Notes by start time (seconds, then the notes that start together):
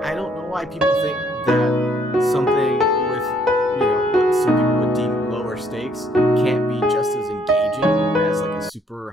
Already playing: E3 G#3 D#4 G#4 B4 C#5 D#5
0.81 C#5
1.47 B2 A3 D#4 B4
2.14 F#4
2.47 G#4
2.80 A4
3.47 B4
3.81 G#4
4.14 F#4
4.47 B2 A3 D#4
6.15 B2 A3 D#4 F#4
6.82 G#4
7.49 D#5
7.82 E3 G#3 D#4 C#5
8.15 B4